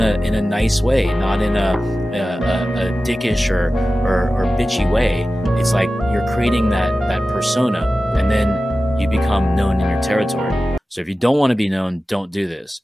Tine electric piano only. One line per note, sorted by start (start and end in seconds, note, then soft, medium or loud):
0.00 0.99 F3 medium
0.00 1.00 C4 medium
0.00 1.01 G#4 medium
0.00 1.01 D#5 medium
1.04 1.23 F3 medium
1.04 1.25 C4 medium
1.04 1.26 G#4 medium
1.09 1.27 D#5 medium
1.25 2.39 F3 medium
1.25 2.40 C4 medium
1.25 2.41 G#4 medium
1.29 2.41 D#5 medium
2.39 3.69 B2 medium
2.39 3.69 A#3 medium
2.39 3.70 C#5 medium
2.39 3.71 D#5 medium
3.72 4.38 B2 medium
3.72 4.39 A#3 medium
3.72 4.40 C#5 medium
3.77 4.41 F#5 medium
4.41 4.75 B2 medium
4.41 4.76 A#3 medium
4.41 4.76 C#5 medium
4.45 4.77 F5 medium
4.76 5.41 F3 medium
4.76 5.41 C4 medium
4.76 5.42 A4 medium
4.76 5.42 D#5 medium
5.43 6.40 A#2 medium
5.43 6.41 G#3 medium
5.43 6.42 A#4 medium
5.48 6.42 C#5 medium
6.44 6.64 A#2 medium
6.44 6.65 G#3 medium
6.44 6.66 C5 medium
6.49 6.66 D#5 medium
6.65 7.91 A#2 medium
6.65 7.92 G#3 medium
6.65 7.92 C5 medium
6.65 7.93 D#5 medium
8.12 9.10 C3 medium
8.12 9.10 A#3 medium
8.12 9.11 C#5 medium
8.12 8.23 D#5 medium
8.23 9.15 E5 medium
9.13 9.78 C3 medium
9.13 9.79 A#3 medium
9.13 9.80 C#5 medium
9.18 9.81 G5 medium
9.80 10.48 C3 medium
9.80 10.49 A#3 medium
9.80 10.49 C#5 medium
9.84 10.50 G5 medium
10.47 10.78 F3 medium
10.47 10.78 C4 medium
10.47 10.58 G4 medium
10.52 10.78 D#5 loud
10.57 10.78 G#4 medium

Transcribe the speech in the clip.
a in a nice way, not in a a, a, dickish or, or or bitchy way. It's like you're creating that that persona, and then you become known in your territory. So if you don't want to be known, don't do this.